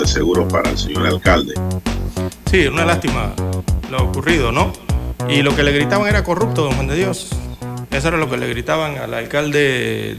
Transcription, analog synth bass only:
\new Staff \with { instrumentName = "Analog synth bass" } { \clef bass \time 4/4 \key b \lydian \tempo 4 = 99 fis,,8 fis,8 fis,,8 fis,8 fis,,8 fis,8 fis,,8 fis,8 | fis,,8 fis,8 fis,,8 fis,8 fis,,8 fis,8 fis,,8 fis,8 | b,,8 b,8 b,,8 b,8 b,,8 b,8 b,,8 b,8 | b,,8 b,8 b,,8 b,8 b,,8 b,8 b,,8 b,8 | }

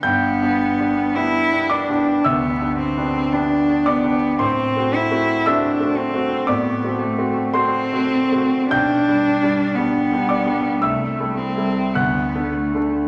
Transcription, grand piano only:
\new Staff \with { instrumentName = "Grand piano" } { \time 4/4 \key g \major \tempo 4 = 56 << { <g'' g'''>4. <d'' d'''>8 <e'' e'''>4. <d'' d'''>8 | <c'' c'''>4 <e'' e'''>4 <d'' d'''>4 <c'' c'''>4 | <g'' g'''>4. <d'' d'''>8 <e'' e'''>4 <fis'' fis'''>4 | } \\ { \tuplet 3/2 { g,8 <b d' g'>8 <b d' g'>8 <b d' g'>8 <b d' g'>8 <b d' g'>8 d,8 <b d' g'>8 <b d' g'>8 <b d' g'>8 <b d' g'>8 <b d' g'>8 } | \tuplet 3/2 { a,8 <a c' fis'>8 <a c' fis'>8 <a c' fis'>8 <a c' fis'>8 <a c' fis'>8 a,8 <a c' fis'>8 <a c' fis'>8 <a c' fis'>8 <a c' fis'>8 <a c' fis'>8 } | \tuplet 3/2 { b,,8 <g d' g'>8 <g d' g'>8 <g d' g'>8 <g d' g'>8 <g d' g'>8 c,8 <g e' a'>8 <g e' a'>8 d,8 <d d' a'>8 <d d' a'>8 } | } >> }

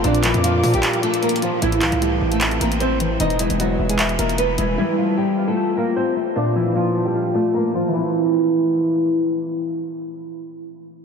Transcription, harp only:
\new Staff \with { instrumentName = "Harp" } { \time 4/4 \key a \phrygian \tempo 4 = 152 bes,8 f8 bes8 d'8 f'8 d'8 bes8 f8 | a,8 e8 a8 c'8 e'8 c'8 a8 e8 | e8 gis8 b8 e'8 e''8 e'8 b8 gis8 | g8 a8 c'8 f'8 g'8 f'8 c'8 a8 |
bes,8 f8 bes8 d'8 f'8 d'8 bes8 f8 | <e a c' e'>1~ | <e a c' e'>1 | }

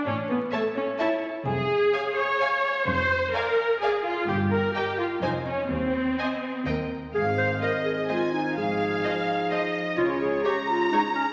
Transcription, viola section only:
\new Staff \with { instrumentName = "Viola section" } { \time 3/4 \key a \major \tempo 4 = 128 cis'8 b8 a8 cis'8 e'8 r8 | \key aes \major aes'4. des''4. | c''4 bes'4 aes'8 f'8 | g'8 bes'8 g'8 f'8 ees'8 des'8 |
c'2 r4 | r4 <aes c''>4 <aes c''>4 | r4 <f c''>4 <f c''>4 | r4 <aes aes'>4 <aes aes'>4 | }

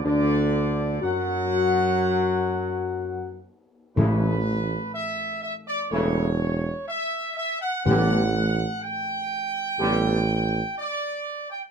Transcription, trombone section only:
\new Staff \with { instrumentName = "Trombone section" } { \clef bass \time 4/4 \key a \major \tempo 4 = 62 d4 fis2~ fis8 r8 | <cis e>8 r4. <cis e>8 r4. | <d g>8 r4. <d g>8 r4. | }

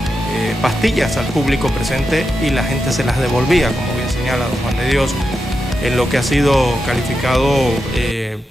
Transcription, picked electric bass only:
\new Staff \with { instrumentName = "Picked electric bass" } { \clef bass \time 4/4 \key a \lydian \tempo 4 = 148 a,,8 a,,8 a,,8 a,,8 a,,8 cis,,8 a,,8 a,,8 | a,,8 a,,8 a,,8 a,,8 a,,8 cis,,8 a,,8 b,,,8 | b,,,8 b,,,8 b,,,8 b,,,8 b,,,8 dis,,8 b,,,8 b,,,8 | b,,,8 b,,,8 b,,,8 b,,,8 b,,,8 dis,,8 b,,,8 b,,,8 |
b,,,8 b,,,8 b,,,8 b,,,8 b,,,8 dis,,8 b,,,8 b,,,8 | }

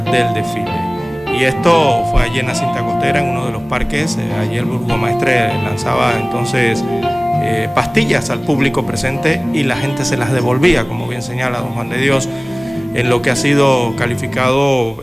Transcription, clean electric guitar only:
\new Staff \with { instrumentName = "Clean electric guitar" } { \time 4/4 \key c \mixolydian \tempo 4 = 99 f'4 a'4 g'8. f'8. e'8 | f'4. r2 r8 | f'4 a'4 g'4. f'8~ | f'2.~ f'8 r8 |
d'4. c'2~ c'8 | e'4. f'8 e'4. r8 | }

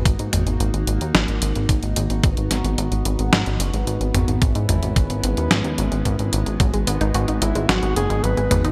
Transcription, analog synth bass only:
\new Staff \with { instrumentName = "Analog synth bass" } { \clef bass \time 4/4 \key gis \minor \tempo 4 = 110 gis,,16 gis,16 gis,,16 gis,,16 gis,,16 gis,,16 gis,,16 dis,16 gis,,16 gis,,16 gis,,16 gis,,16 gis,,16 gis,,16 gis,,16 gis,,16 | gis,,16 gis,,16 gis,,16 gis,,16 gis,,16 gis,,16 gis,,16 gis,,16 gis,,16 gis,,16 fis,,16 gis,,16 gis,,16 gis,,16 gis,,16 gis,,16 | gis,,16 gis,16 gis,,16 gis,,16 gis,,16 gis,,16 gis,,16 dis,16 gis,,16 dis,16 gis,,16 gis,,16 gis,,16 gis,,16 gis,,16 gis,,16 | gis,,16 gis,,16 gis,,16 gis,,16 gis,,16 gis,,16 gis,,16 gis,,16 gis,,16 gis,,16 fis,,16 gis,,16 gis,,16 gis,,16 gis,,16 gis,,16 | }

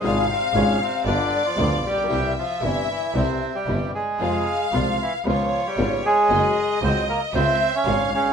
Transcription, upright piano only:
\new Staff \with { instrumentName = "Upright piano" } { \clef bass \time 4/4 \key f \minor \tempo 4 = 115 <aes,, aes, c f aes f'>8 r8 <aes,, aes, c f aes f'>8 r8 <g,, g, d g b f'>8 r8 <d, d g b f'>8 r32 a,,32 bes,,32 b,,32 | <c, c e g e'>8 r8 <g,, g, c e g e'>8 r8 <c, c e g e'>8 r8 <g,, g, c e g e'>8 r8 | <f, c f aes f'>8 r8 <c, c f aes f'>8 r8 <des, des aes ces' f'>8 r8 <aes,, aes, des aes ces' f'>8 r8 | <ges, des ges aes ges'>8 r8 <des, des ges aes ges'>8 r8 <des, des f aes f'>8 r8 <aes,, aes, des f aes f'>8 r32 g,,32 aes,,32 r32 | }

